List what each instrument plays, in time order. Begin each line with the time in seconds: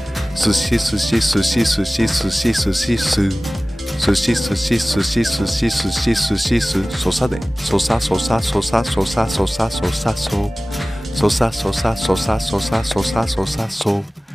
Already playing: analog synth pad C4 E4 D5 B5, vibraphone C5 E5
0.06 analog synth bass C2, closed hi-hat, shaker
0.15 kick, snare, clap, closed hi-hat, shaker
0.30 vibraphone C5 E5, closed hi-hat, high conga, low conga, shaker
0.40 analog synth bass C2, tine electric piano E3 C4 D4 B4, snare, open hi-hat, high conga, shaker
0.54 closed hi-hat, shaker
0.64 vibraphone C5 E5, kick, closed hi-hat, shaker
0.78 snare, high conga, shaker
0.89 analog synth bass C2, open hi-hat, shaker
1.02 tine electric piano E3 C4 D4 D5, closed hi-hat, shaker
1.13 kick, snare, clap, closed hi-hat, shaker
1.27 closed hi-hat, shaker
1.37 analog synth bass C2, vibraphone C5 E5, open hi-hat, shaker
1.51 tine electric piano E3 C4 D4 B4, closed hi-hat, low conga, shaker
1.61 kick, closed hi-hat, shaker
1.75 vibraphone C5 E5, closed hi-hat, shaker
1.85 analog synth bass C2, open hi-hat, shaker
1.86 shaker
1.99 analog synth bass C2, tine electric piano E3 C4 D4 B4, closed hi-hat, shaker
2.09 kick, snare, clap, closed hi-hat, shaker
2.24 closed hi-hat, low conga, shaker
2.34 analog synth bass C2, open hi-hat, shaker
2.48 closed hi-hat, shaker
2.58 vibraphone E4 C5, analog synth pad A4, kick, closed hi-hat, shaker
2.72 high conga, shaker
2.82 analog synth bass C2, snare, open hi-hat, shaker
2.96 tine electric piano E3 C4 D4 B4, vibraphone E4 C5, closed hi-hat, shaker
3.06 kick, snare, clap, closed hi-hat, shaker
3.21 snare, closed hi-hat, shaker
3.30 analog synth bass C2, open hi-hat, shaker
3.44 tine electric piano E3 C4 D4 C5, closed hi-hat, low conga, shaker
3.55 kick, closed hi-hat, shaker
3.69 closed hi-hat, shaker
3.79 analog synth bass C2, vibraphone E4 C5, open hi-hat, shaker
3.93 analog synth bass C2, closed hi-hat, shaker
4.03 kick, snare, clap, closed hi-hat, shaker
4.17 vibraphone E4 C5, closed hi-hat, high conga, low conga, shaker
4.27 analog synth bass C2, tine electric piano E3 C4 D4 B4, snare, open hi-hat, high conga, shaker
4.42 closed hi-hat, shaker
4.51 vibraphone E4 C5, kick, closed hi-hat, shaker
4.65 closed hi-hat, high conga, shaker
4.76 analog synth bass C2, open hi-hat, shaker
4.89 tine electric piano E3 C4 D4 D5, snare, closed hi-hat, shaker
5.00 kick, snare, clap, closed hi-hat, shaker
5.14 closed hi-hat, shaker
5.24 analog synth bass C2, vibraphone C5 E5, open hi-hat, shaker
5.38 tine electric piano E3 C4 D4 B4, closed hi-hat, low conga, shaker
5.48 kick, closed hi-hat, shaker
5.62 vibraphone E5 G5, closed hi-hat, shaker
5.72 analog synth bass C2, open hi-hat, shaker
5.87 analog synth bass C2, closed hi-hat, shaker
5.96 kick, snare, clap, closed hi-hat, shaker
6.11 closed hi-hat, low conga, shaker
6.21 analog synth bass A#1, analog synth pad A#3 D4 C5 A5, open hi-hat, shaker
6.35 closed hi-hat, shaker
6.44 vibraphone A4 C5, kick, closed hi-hat, shaker
6.60 high conga, shaker
6.69 analog synth bass A#1, snare, open hi-hat, shaker
6.83 tine electric piano D3 A#3 C4 A4, vibraphone A4 C5, closed hi-hat, shaker
6.93 kick, snare, clap, closed hi-hat, shaker
7.08 snare, closed hi-hat, shaker
7.18 analog synth bass A#1, open hi-hat, shaker
7.31 tine electric piano D3 A#3 C4 A#4, closed hi-hat, low conga, shaker
7.42 kick, closed hi-hat, shaker
7.56 closed hi-hat, shaker
7.66 analog synth bass A#1, vibraphone A4 C5, open hi-hat, shaker
7.80 analog synth bass A#1, closed hi-hat, shaker
7.90 kick, snare, clap, closed hi-hat, shaker
8.04 vibraphone A4 C5, closed hi-hat, high conga, low conga, shaker
8.14 analog synth bass A#1, tine electric piano D3 A#3 C4 A4, snare, open hi-hat, high conga, shaker
8.28 closed hi-hat, shaker
8.39 vibraphone A4 C5, kick, closed hi-hat, shaker
8.52 snare, high conga, shaker
8.63 analog synth bass A#1, closed hi-hat, open hi-hat, shaker
8.77 tine electric piano D3 A#3 C4 C5, closed hi-hat, shaker
8.87 kick, snare, clap, closed hi-hat, shaker
9.01 closed hi-hat, shaker
9.11 analog synth bass A#1, vibraphone A4 C5, open hi-hat, shaker
9.25 tine electric piano D3 A#3 C4 A4, closed hi-hat, low conga, shaker
9.35 kick, closed hi-hat, shaker
9.50 vibraphone A#4 D5, closed hi-hat, shaker
9.59 analog synth bass A#1, open hi-hat, shaker
9.73 analog synth bass A#1, tine electric piano D3 A#3 C4 A4, closed hi-hat, shaker
9.83 kick, snare, clap, closed hi-hat, shaker
9.98 closed hi-hat, low conga, shaker
10.08 analog synth bass A#1, open hi-hat, shaker
10.22 closed hi-hat, shaker
10.32 vibraphone D5 F5, kick, closed hi-hat, shaker
10.47 high conga, shaker
10.56 analog synth bass A#1, snare, open hi-hat, shaker
10.70 tine electric piano D3 A#3 C4 A4, vibraphone D5 F5, closed hi-hat, shaker
10.80 kick, snare, clap, closed hi-hat, shaker
10.95 snare, closed hi-hat, shaker
11.05 analog synth bass A#1, open hi-hat, shaker
11.18 tine electric piano D3 A#3 C4 A#4, closed hi-hat, low conga, shaker
11.29 kick, closed hi-hat, shaker
11.43 closed hi-hat, shaker
11.53 analog synth bass A#1, vibraphone D5 F5, open hi-hat, shaker
11.67 analog synth bass A#1, closed hi-hat, shaker
11.77 kick, snare, clap, closed hi-hat, shaker
11.91 vibraphone D5 F5, closed hi-hat, high conga, low conga, shaker
12.01 analog synth bass A#1, tine electric piano D3 A#3 C4 A4, snare, open hi-hat, high conga, shaker
12.16 closed hi-hat, shaker
12.25 vibraphone D5 F5, kick, closed hi-hat, shaker
12.40 closed hi-hat, high conga, shaker
12.50 analog synth bass A#1, open hi-hat, shaker
12.64 tine electric piano D3 A#3 C4 C5, snare, closed hi-hat, shaker
12.74 kick, snare, clap, closed hi-hat, shaker
12.88 closed hi-hat, shaker
12.98 analog synth bass A#1, vibraphone A4 C5, open hi-hat, high conga, shaker
13.12 tine electric piano D3 A#3 C4 A4, closed hi-hat, low conga, shaker
13.22 kick, cross-stick, closed hi-hat, shaker
13.37 vibraphone D4 A#4, cross-stick, closed hi-hat, shaker
13.47 analog synth bass A#1, snare, open hi-hat, shaker
13.54 snare, shaker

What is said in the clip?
すしすしすしすしすしすしすすしすしすしすしすしすしすそさでそさそさそさそさそさそさそそさそさそさそさそさそさそ